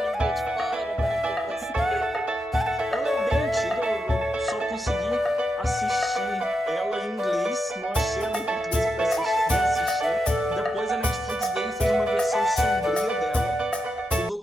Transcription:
Already playing: D5
0.06 D5 F#5
0.14 G#5
0.20 E4 B4 D5 E5 F#5 G#5, bombo low
0.46 E4 D5 E5 G#5, bombo rim
0.58 E4 D5 G#5, bombo rim
0.72 E4 B4 D5 E5 G#5
0.98 E4 D5 E5 G#5, bombo low
1.10 E4 D5 G#5
1.23 E4 B4 D5 E5 G#5, bombo rim
1.37 bombo rim
1.50 E4 D5 E5 G#5, bombo rim
1.62 E4 D5 G#5
1.74 E4 A4 C#5 E5 F#5 A5, bombo low
1.90 bombo rim
2.01 E4 A4 E5 A5
2.15 E4 A4 A5, bombo rim
2.27 E4 A4 C#5 E5 A5
2.53 E4 A4 E5 F#5 A5, bombo low
2.61 A5
2.66 E4 A4 F#5 A5
2.78 E4 A4 C#5 E5 A5
2.93 bombo rim
3.04 E4 A4 C#5 E5 A5, bombo rim
3.17 E4 A4 A5
3.30 E4 A4 C#5 E5 A5, bombo low
3.55 E4 A4 E5 A5
3.69 E4 A4 A5, bombo rim
3.82 E4 A4 C#5 E5 A5
4.08 E4 A4 C#5 E5 A5, bombo low
4.21 E4 A4 A5
4.33 E4 A4 C#5 E5 A5
4.48 bombo rim
4.60 E4 A4 E5 A5, bombo rim
4.73 E4 A4 A5
4.86 B4 D5 F#5, bombo low
4.99 bombo rim
5.11 B4 D5 F#5
5.25 D5 F#5, bombo rim
5.38 B4 D5 F#5
5.64 B4 D5 F#5, bombo low
5.77 D5 F#5
5.89 B4 D5 F#5
6.03 bombo rim
6.15 B4 D5 F#5, bombo rim
6.28 D5 F#5
6.40 B4 D5 E5 F#5
6.66 B4 D5 F#5
6.79 D5 F#5
6.92 B4 D5 F#5
7.18 B4 D5 F#5
7.31 D5 F#5
7.45 B4 D5 F#5
7.70 B4 D5 F#5
7.83 D5 F#5
7.95 E4 A4 C#5 E5 A5, bombo low, shaker
8.20 E4 A4 E5 A5, shaker
8.34 E4 A4 A5, bombo rim, shaker
8.47 E4 A4 C#5 E5 A5
8.61 bombo rim
8.72 E4 A4 E5 A5, bombo low, shaker
8.85 E4 A4 A5
8.99 E4 A4 B4 C#5 E5 A5
9.11 bombo rim, shaker
9.17 G5 B5
9.25 E4 A4 E5 A5
9.37 E4 A4 A5
9.50 A4 D5 F#5, bombo low, shaker
9.75 A4 D5 F#5, shaker
9.87 D5 F#5, bombo rim, shaker
10.00 A4 B4 D5 E5 F#5
10.26 A4 D5 F#5, bombo low, shaker
10.38 D5 F#5
10.51 A4 D5 F#5
10.66 bombo rim
10.77 A4 D5 F#5
10.89 D5 F#5
11.03 B4 D5 F#5, bombo low, shaker
11.28 B4 D5 F#5, shaker
11.41 D5 F#5, bombo rim, shaker
11.56 B4 D5 F#5
11.68 bombo rim
11.80 B4 D5 E5 F#5, bombo low, shaker
11.93 D5 F#5
12.06 B4 D5 E5 F#5
12.19 bombo rim, shaker
12.31 B4 D5 E5 F#5 A5
12.45 D5 F#5
12.57 B4 D5 F#5, bombo low, shaker
12.83 A4 B4 D5 F#5
12.96 D5 F#5, bombo rim, shaker
13.09 B4 D5 F#5
13.22 bombo rim
13.34 B4 D5 F#5, bombo rim, bombo low, shaker
13.46 D5 F#5
13.59 B4 D5 F#5
13.73 bombo rim, shaker
13.84 B4 D5 F#5
13.98 D5 F#5, bombo rim
14.11 E4 A4 C#5 E5 A5, bombo low, shaker

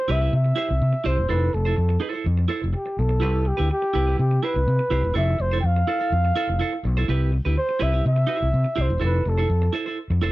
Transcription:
Already playing: C5
0.08 C2 E4 G4 B4 E5
0.20 E4 G4 B4
0.33 C3 E5
0.44 muted clean electric guitar stroke
0.56 E4 G4 C5
0.69 C2, muted clean electric guitar stroke
0.81 C3
0.93 muted clean electric guitar stroke
1.04 C2 E4 G4 C5
1.18 E1, muted clean electric guitar stroke
1.29 F1 E4 A4 B4 C5
1.53 F1 A4, muted clean electric guitar stroke
1.65 E4 A4 C5
1.76 F2, muted clean electric guitar stroke
1.89 muted clean electric guitar stroke
2.00 E4 A4 C5
2.13 E4 A4 C5
2.26 F2
2.37 muted clean electric guitar stroke
2.48 E4 A4 C5
2.62 F1, muted clean electric guitar stroke
2.73 G4, muted clean electric guitar stroke
2.86 muted clean electric guitar stroke
2.99 B1 A4
3.09 muted clean electric guitar stroke
3.20 C2 E4 G4 B4
3.45 G4, muted clean electric guitar stroke
3.57 D2 E4 G4 B4
3.70 G4, muted clean electric guitar stroke
3.82 muted clean electric guitar stroke
3.94 C2 E4 G4 B4
4.07 E4 G4 B4
4.19 C3 G4
4.31 muted clean electric guitar stroke
4.43 E4 G4 B4 C5
4.56 C2, muted clean electric guitar stroke
4.68 C3
4.79 muted clean electric guitar stroke
4.90 C2 E4 G4 C5
5.03 E1, muted clean electric guitar stroke
5.14 F1 E4 A4 C5 E5
5.39 F1 C5, muted clean electric guitar stroke
5.51 E4 A4 C5
5.61 F2 G5, muted clean electric guitar stroke
5.66 F5
5.76 muted clean electric guitar stroke
5.87 E4 A4 C5
5.99 E4 A4 C5
6.12 F2
6.25 muted clean electric guitar stroke
6.36 E4 A4 C5
6.49 F1, muted clean electric guitar stroke
6.59 E4 A4 C5
6.73 muted clean electric guitar stroke
6.84 B1, muted clean electric guitar stroke
6.97 E4 A4 C5
7.08 C2 E4 G4 B4
7.32 muted clean electric guitar stroke
7.45 D2 E4 G4 B4
7.56 C5, muted clean electric guitar stroke
7.69 muted clean electric guitar stroke
7.79 C2 E4 G4 B4 E5
7.92 E4 G4 B4
8.06 C3 E5
8.16 muted clean electric guitar stroke
8.27 E4 G4 C5
8.41 C2, muted clean electric guitar stroke
8.54 C3
8.65 muted clean electric guitar stroke
8.76 C2 E4 G4 C5
8.81 C5
8.88 E1, muted clean electric guitar stroke
9.00 F1 E4 A4 C5
9.05 B4
9.24 F1, muted clean electric guitar stroke
9.29 A4
9.38 E4 A4 C5
9.49 F2, muted clean electric guitar stroke
9.62 muted clean electric guitar stroke
9.73 E4 A4 C5
9.86 E4 A4 C5
10.10 F2, muted clean electric guitar stroke
10.22 F1 E4 A4 C5

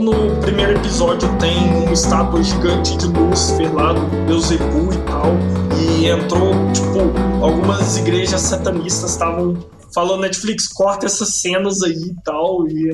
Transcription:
0.11 D2 D3 A3 B3 F#4, pandeiro
0.28 pandeiro
0.43 pandeiro
0.57 A1 A3 B3 F#4, pandeiro
0.75 A1 A2, pandeiro
0.91 A3 B3 F#4, pandeiro
1.08 pandeiro
1.21 B1 G3 B3 F#4, pandeiro
1.39 E2 E3, pandeiro
1.56 G3 B3 F#4, pandeiro
1.71 pandeiro
1.86 B1, pandeiro
2.03 B1 B2 G3 B3 F#4, pandeiro
2.21 pandeiro
2.35 G3 B3 F#4, pandeiro
2.50 B1, pandeiro
2.67 E2 E3 C#4 G4 A4, pandeiro
2.85 pandeiro
2.99 pandeiro
3.14 E2 C#4 G4 A4, pandeiro
3.32 E2 E3, pandeiro
3.48 C#4 G4 A4, pandeiro
3.64 pandeiro
3.77 E2 C#4 E4 A4, pandeiro
3.94 F#2 F#3, pandeiro
4.12 C#4 E4 A4, pandeiro
4.28 pandeiro
4.42 C#2, pandeiro
4.59 C#2 C#3 C#4 E4 A4, pandeiro
4.77 pandeiro
4.90 C#4 E4 A4, pandeiro
5.06 C#2, pandeiro
5.22 F#2 F#3 B3 D4 A4, pandeiro
5.40 pandeiro
5.55 pandeiro
5.70 F#2 B3 D4 A4, pandeiro
5.87 F#2 F#3, pandeiro
6.04 B3 D4 A4, pandeiro
6.20 pandeiro
6.34 F#2 B3 E4 F#4, pandeiro
6.51 G2 G3, pandeiro
6.67 B3 E4 F#4, pandeiro
6.83 pandeiro
6.99 B1, pandeiro
7.14 B1 G3 B3 E4 F#4, pandeiro
7.34 pandeiro
7.46 B3 E4 F#4, pandeiro
7.62 G2, pandeiro
7.79 A2 E3 A3 C#4, pandeiro
7.98 pandeiro
8.12 pandeiro
8.26 E2 E3 A3 C#4, pandeiro
8.43 E2 E3, pandeiro
8.60 E3 A3 C#4, pandeiro
8.76 pandeiro
8.90 A2 E3 A3 C#4, pandeiro
9.08 E2 A2, pandeiro
9.25 E3 A3 C#4, pandeiro
9.40 pandeiro
9.55 E2, pandeiro
9.71 G2 E3 A3 C#4, pandeiro
9.89 pandeiro
10.03 A2 E3 A3 C#4, pandeiro
10.19 pandeiro

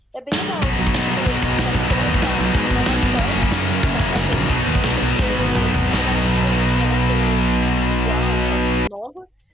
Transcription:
0.32 snare
0.62 B1 B2 F#3 D#4, kick, crash
0.66 B3
0.79 B1
0.87 kick
0.94 B2, snare, crash
1.26 B1 B2 F#3 B3, kick, crash
1.42 B1, kick
1.58 B1, snare, crash
1.74 B1, kick
1.89 B1 B2 F#3 B3 D#4, kick, crash
2.07 D#2
2.14 kick
2.22 B1, snare, crash
2.39 B1
2.53 G#2 B2 F#3, kick, crash
2.58 B3
2.71 G#1, kick
2.86 B1, snare, crash
3.03 G#1, kick
3.17 F#1 F#2 C#3 A#3 C#4, kick, crash
3.22 F#3
3.35 F#1
3.43 kick
3.51 F#2, snare, crash
3.83 F#1 F#2 C#3 F#3, kick, crash
3.99 F#1, kick
4.15 F#1, snare, crash
4.33 A#1, kick
4.48 B1 B2 F#3 D#4, kick, crash
4.53 B3
4.67 D#2
4.75 kick
4.83 B1, snare, crash
5.02 B1
5.19 G#2 B2 F#3 B3, kick, snare
5.38 G#1
5.55 B1, mid tom
5.74 G#1, floor tom
5.92 B1 B2 F#3 B3 D#4, snare, crash

